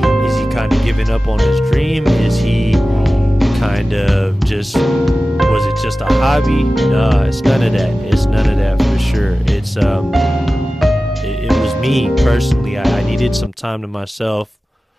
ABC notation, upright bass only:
X:1
M:4/4
L:1/16
Q:"Swing 16ths" 1/4=89
K:Ab
V:1 name="Upright bass" clef=bass
A,,,4 G,,,4 C,,3 z B,,,4 | G,,,4 B,,,4 G,,3 z E,,4 | A,,,4 B,,,4 C,,3 z B,,,3 z | G,,,4 B,,,4 G,,3 z E,,4 |
A,,,4 E,,4 C,,3 z B,,,4 |]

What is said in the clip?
is he kind of giving up on his dream? Is he kind of just was it just a hobby? Nah it's none of that. It's none of that for sure. It's um it, it was me personally. I, I needed some time to myself.